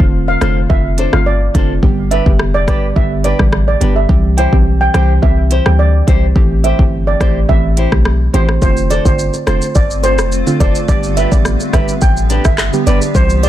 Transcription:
0.00 808-style bass E1, synth pluck D3 A3 C4 F4, kick
0.28 steel pan F5, muted nylon-string guitar stroke
0.41 808-style bass F1, synth pluck D3 A3 C4 F4, nylon-string guitar D4 A4 C5, steel pan F5, cross-stick, closed hi-hat
0.69 808-style bass F1, synth pluck D3 A3 C4 F4, steel pan E5, kick
0.97 nylon-string guitar D4 A4 C5, closed hi-hat
1.13 808-style bass G1, synth pluck D3 A3 C4 F4, steel pan F5, cross-stick
1.26 steel pan D5
1.54 808-style bass F1, synth pluck D3 A3 C4 F4, nylon-string guitar D4 A4 C5, kick, closed hi-hat
1.82 808-style bass G1, synth pluck D3 G3 B3 G4, kick
2.11 nylon-string guitar D4 G4 B4, steel pan E5, closed hi-hat
2.26 808-style bass F1, synth pluck D3 G3 B3 G4, kick
2.39 cross-stick
2.54 steel pan D5, muted nylon-string guitar stroke
2.67 808-style bass G1, synth pluck D3 G3 B3 G4, nylon-string guitar D4 G4 B4, steel pan D5, kick, cross-stick, closed hi-hat
2.96 808-style bass G1, synth pluck D3 G3 B3 G4, steel pan E5, kick
3.24 nylon-string guitar D4 G4 B4, steel pan D5, closed hi-hat
3.39 808-style bass A1, synth pluck D3 G3 B3 G4, kick, cross-stick
3.53 cross-stick
3.68 steel pan D5
3.81 808-style bass G1, synth pluck D3 G3 B3 G4, nylon-string guitar D4 G4 B4, closed hi-hat
3.96 steel pan E5, muted nylon-string guitar stroke
4.09 808-style bass C2, synth pluck E3 G3 C4 G4, kick
4.37 nylon-string guitar E4 G4 C5, steel pan G5, closed hi-hat
4.52 808-style bass B1, synth pluck E3 G3 C4 G4, kick
4.81 steel pan G5, muted nylon-string guitar stroke
4.94 808-style bass C2, synth pluck E3 G3 C4 G4, nylon-string guitar E4 G4 C5, steel pan G5, cross-stick, closed hi-hat
5.22 808-style bass C2, synth pluck E3 G3 C4 G4, steel pan E5, kick
5.50 nylon-string guitar E4 G4 C5, closed hi-hat
5.65 808-style bass D2, synth pluck E3 G3 C4 G4, steel pan G5, cross-stick
5.79 steel pan D5
6.07 808-style bass C2, synth pluck E3 G3 C4 G4, nylon-string guitar E4 G4 C5, kick, closed hi-hat
6.35 808-style bass A1, synth pluck E3 A3 C4 G4, kick
6.64 nylon-string guitar E4 G4 C5, steel pan E5, closed hi-hat
6.79 808-style bass G1, synth pluck E3 A3 C4 G4, kick
7.07 steel pan D5, muted nylon-string guitar stroke
7.20 808-style bass A1, synth pluck E3 A3 C4 G4, nylon-string guitar E4 G4 C5, steel pan D5, kick, cross-stick, closed hi-hat
7.49 808-style bass A1, synth pluck E3 A3 C4 G4, steel pan E5, kick
7.77 nylon-string guitar E4 G4 C5, closed hi-hat
7.92 808-style bass B1, synth pluck E3 A3 C4 G4, kick, cross-stick
8.05 cross-stick
8.33 808-style bass A1, synth pluck E3 A3 C4 G4, nylon-string guitar E4 G4 C5, steel pan C5, closed hi-hat
8.49 muted nylon-string guitar stroke, cross-stick
8.62 808-style bass F1, synth pluck D3 A3 C4 F4, ambient pad D3 A3 C4 F4, steel pan C5, kick, shaker
8.77 shaker
8.90 nylon-string guitar D4 A4 C5, steel pan D5, closed hi-hat, shaker
9.05 808-style bass G1, synth pluck D3 A3 C4 F4, steel pan C5, kick, shaker
9.19 shaker
9.33 muted nylon-string guitar stroke, shaker
9.47 808-style bass F1, synth pluck D3 A3 C4 F4, nylon-string guitar D4 A4 C5, steel pan C5, cross-stick, closed hi-hat, shaker
9.62 shaker
9.75 808-style bass G1, steel pan D5, kick, shaker
9.90 shaker
10.03 nylon-string guitar D4 A4 C5, steel pan C5, closed hi-hat, shaker
10.18 808-style bass F1, cross-stick, shaker
10.32 shaker
10.47 synth pluck D3 A3 C4 F4, shaker
10.60 808-style bass F1, nylon-string guitar D4 A4 C5, steel pan D5, kick, closed hi-hat, shaker
10.75 shaker
10.88 808-style bass G1, synth pluck D3 G3 B3 G4, ambient pad G3 B3 G4, steel pan D5, kick, shaker
11.03 shaker
11.16 nylon-string guitar D4 G4 B4, steel pan E5, closed hi-hat, shaker
11.31 808-style bass A1, synth pluck D3 G3 B3 G4, steel pan D5, kick, shaker
11.45 cross-stick, shaker
11.60 muted nylon-string guitar stroke, shaker
11.73 808-style bass G1, synth pluck D3 G3 B3 G4, nylon-string guitar D4 G4 B4, steel pan E5, kick, cross-stick, closed hi-hat, shaker
11.88 shaker
12.02 808-style bass A1, steel pan G5, kick, shaker
12.17 shaker
12.30 nylon-string guitar D4 G4 B4, closed hi-hat, shaker
12.45 808-style bass G1, steel pan E5, kick, cross-stick, shaker
12.58 cross-stick, clap, shaker
12.73 synth pluck D3 G3 B3 G4, shaker
12.86 808-style bass G1, nylon-string guitar D4 G4 B4, steel pan D5, closed hi-hat, shaker
13.01 muted nylon-string guitar stroke, shaker
13.15 808-style bass C2, synth pluck E3 G3 C4 G4, steel pan C5, kick, shaker
13.30 shaker
13.43 nylon-string guitar E4 G4 C5, steel pan D5, closed hi-hat, shaker

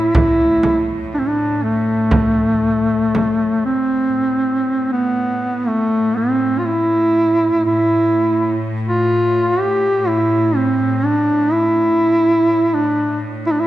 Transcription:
Already playing: cello section A2, duduk E4
0.15 duduk E4, frame drum
0.63 frame drum
1.14 duduk D4
1.19 duduk C4
1.27 duduk D4
1.63 duduk A3
2.11 frame drum
3.15 frame drum
3.65 duduk C4
4.18 cello section A2
4.92 duduk B3
5.68 duduk A3
6.17 duduk C4
6.59 duduk F4
6.66 duduk E4
7.66 duduk E4
8.88 duduk F4
9.60 duduk G4
10.08 duduk E4
10.56 duduk C4
11.05 duduk D4
11.53 duduk E4
12.74 duduk D4
13.46 duduk E4
13.51 duduk D4
13.60 duduk E4

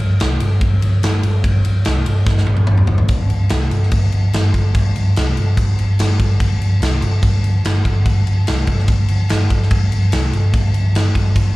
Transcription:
0.00 picked electric bass G1
0.20 picked electric bass C2, snare, ride
0.40 picked electric bass G1, ride
0.61 picked electric bass G1, kick, ride
0.82 picked electric bass G1, ride
1.03 picked electric bass G1, snare, ride
1.23 picked electric bass G1, ride
1.44 picked electric bass G1, kick, ride
1.65 picked electric bass G1, ride
1.85 picked electric bass C2, snare, ride
2.06 picked electric bass G1, ride
2.27 picked electric bass G1, kick, snare
2.38 snare
2.47 picked electric bass G1, high tom
2.57 high tom
2.67 picked electric bass G1, mid tom
2.78 mid tom
2.87 picked electric bass G1, floor tom
2.98 floor tom
3.08 picked electric bass G1, kick, crash
3.30 picked electric bass G1, crash
3.49 picked electric bass C2, snare, crash
3.71 picked electric bass G1, crash
3.83 snare
3.91 picked electric bass G1, kick, crash
4.12 picked electric bass G1, crash
4.33 picked electric bass G1, snare, crash
4.54 picked electric bass G1, kick, crash
4.75 picked electric bass G1, kick, crash
4.96 picked electric bass G1, crash
5.16 picked electric bass C2, snare, crash
5.37 picked electric bass G1, crash
5.57 picked electric bass G1, kick, crash
5.79 picked electric bass G1, crash
5.99 picked electric bass G1, snare, crash
6.20 picked electric bass G1, kick, crash
6.40 picked electric bass G1, kick, crash
6.60 picked electric bass G1, crash
6.80 picked electric bass C2, snare, crash
7.02 picked electric bass G1, crash
7.23 picked electric bass G1, kick, crash
7.43 picked electric bass G1, crash
7.64 picked electric bass G1, snare, crash
7.85 picked electric bass G1, kick, crash
8.06 picked electric bass G1, kick, crash
8.27 picked electric bass G1, crash
8.47 picked electric bass C2, snare, crash
8.67 picked electric bass G1, kick, crash
8.79 snare
8.88 picked electric bass G1, kick, crash
9.08 picked electric bass G1, crash
9.29 picked electric bass G1, snare, crash
9.50 picked electric bass G1, kick, crash
9.62 snare
9.71 picked electric bass G1, kick, crash
9.92 picked electric bass G1, crash
10.12 picked electric bass C2, snare, crash
10.33 picked electric bass G1, crash
10.54 picked electric bass G1, kick, crash
10.74 picked electric bass G1, crash
10.93 picked electric bass G1, snare, crash
11.15 picked electric bass G1, kick, crash
11.36 picked electric bass G1, kick, crash

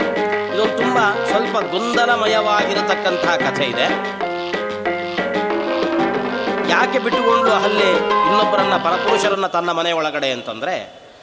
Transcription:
0.00 upright bass G#2, grand piano A#3 A#4 C#5, high bongo, low bongo, high conga, short guiro
0.16 grand piano G#3 G#4 G#5, high bongo, high conga, high timbale, short guiro
0.32 high bongo, high conga, high timbale, long guiro
0.48 grand piano C4 C5 D#5, high conga
0.64 grand piano C4 C5 D#5, high bongo, high conga, high timbale, low timbale, short guiro
0.80 upright bass C2, grand piano G3 G4 G5, high bongo, high conga, low conga, high timbale, short guiro
0.96 high bongo, high conga, low conga, high timbale, long guiro
1.13 grand piano A#3 A#4 C5, high bongo, high conga
1.28 upright bass F2, grand piano G3 G4 G5, high bongo, low bongo, high conga, high timbale, low timbale, short guiro
1.45 high bongo, high conga, high timbale, short guiro
1.61 grand piano F3 F4 F5, high bongo, high conga, long guiro
1.78 high conga
1.94 grand piano G#3 G#4 C5, high bongo, high conga, high timbale, low timbale, short guiro
2.10 upright bass G2, high bongo, high conga, short guiro
2.26 grand piano F3 F4 F5, high bongo, high conga, high timbale, long guiro
2.43 high bongo, high conga
2.59 upright bass G#2, grand piano A#3 A#4 C#5, high bongo, low bongo, high conga, high timbale, low timbale, short guiro
2.75 grand piano G#3 G#4 G#5, high bongo, high conga, high timbale, short guiro
2.91 high bongo, high conga, high timbale, long guiro
3.08 grand piano C4 C5 D#5, high conga
3.24 grand piano C4 C5 D#5, high bongo, high conga, high timbale, low timbale, short guiro
3.40 upright bass C2, grand piano G3 G4 G5, high bongo, high conga, low conga, high timbale, short guiro
3.56 high bongo, high conga, low conga, high timbale, long guiro
3.73 grand piano A#3 A#4 C5, high bongo, high conga
3.89 upright bass F2, grand piano G3 G4 G5, high bongo, low bongo, high conga, high timbale, low timbale, short guiro
4.04 high bongo, high timbale, short guiro
4.21 grand piano F3 F4 F5, high bongo, high conga, long guiro
4.37 high conga
4.53 grand piano G#3 G#4 C5, high bongo, high conga, high timbale, low timbale, short guiro
4.70 upright bass G2, high bongo, high conga, short guiro
4.85 grand piano F3 F4 F5, high bongo, high conga, high timbale, long guiro
5.02 high bongo, high conga
5.18 upright bass G#2, grand piano A#3 A#4 C#5, high bongo, low bongo, high conga, high timbale, low timbale, short guiro
5.34 grand piano G#3 G#4 G#5, high bongo, high conga, high timbale, short guiro
5.50 high bongo, high conga, high timbale, long guiro
5.61 high timbale
5.67 grand piano C4 C5 D#5, high conga, high timbale
5.82 grand piano C4 C5 D#5, high bongo, high conga, high timbale, short guiro
5.92 high timbale
5.98 upright bass C2, grand piano G3 G4 G5, high bongo, high conga, low conga, short guiro
6.03 low timbale
6.14 high bongo, high conga, low conga, low timbale, long guiro
6.25 low timbale
6.31 grand piano A#3 A#4 C5, high bongo, high conga
6.46 upright bass F2, grand piano G3 G4 G5, high bongo, low bongo, high conga, low timbale, short guiro
6.58 low timbale
6.63 high bongo, high conga, short guiro
6.69 low timbale
6.79 grand piano G3 G4 G5, high conga, low agogo, long guiro
6.96 high conga
7.12 grand piano C4 C5 F5, cuban tres C5, high conga, low timbale, low agogo, short guiro
7.28 upright bass G2, high conga, short guiro
7.44 grand piano G3 G4 G5, cuban tres A#4, high conga, low agogo, long guiro
7.61 cuban tres C5, high conga, low agogo
7.76 upright bass G#2, grand piano A#3 A#4 C#5, cuban tres A#4, high conga, low timbale, low agogo, short guiro
7.92 grand piano G#3 G#4 G#5, cuban tres A#4, high conga, short guiro
8.10 cuban tres G#4 C5, high conga, low agogo, long guiro
8.26 grand piano C4 C5 D#5, high conga
8.42 grand piano C4 C5 D#5, high conga, low timbale, low agogo, short guiro
8.58 upright bass C2, grand piano G3 G4 G5, high conga, low conga, low agogo, short guiro
8.74 high conga, low conga, long guiro
8.90 grand piano A#3 A#4 C5, high conga, low agogo
9.07 upright bass F2, grand piano G3 G4 G5, cuban tres A#5, high conga, low timbale, low agogo, short guiro
9.23 cuban tres E5, high conga, short guiro

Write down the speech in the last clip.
ಇದೊಂದು ತುಂಬ ಸ್ವಲ್ಪ ಗೊಂದಲಮಯವಾಗಿರತಕ್ಕಂತಹ ಕಥೆ ಇದೆ. ಯಾಕೆ ಬಿಟ್ಟುಕೊಂಡ್ಲು ಅಹಲ್ಲೆ? ಇನ್ನೊಬ್ಬರನ್ನ, ಪರಪುರುಷರನ್ನು ತನ್ನ ಮನೆ ಒಳಗಡೆ ಅಂತಂದರೆ,